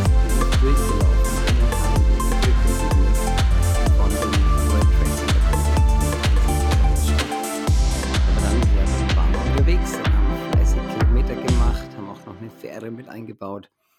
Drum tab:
CC |----------------|----------------|----------------|----------------|
HH |x-oxx-oxx-oxxxox|x-oxx-oxx-oxxxox|x-oxx-oxx-oxxxox|xxoxxxoxx-oxxxox|
CP |----x-------x---|----x-------x---|----x-------x---|----x---x---x---|
SD |---r----------r-|---r----r-------|---r----------r-|---r-r--r-------|
BD |o---o---o---o---|o---o---o---o---|o---o---o---o---|o---o---o-------|

CC |x---------------|----------------|----------------|
HH |x-oxx-oxx-oxxxox|x-oxx-ox--o---o-|o---------------|
CP |----x-------x---|----x-------x---|----------------|
SD |---r----------r-|---r----r-------|o---------------|
BD |o---o---o---o---|o---o---o---o---|o---------------|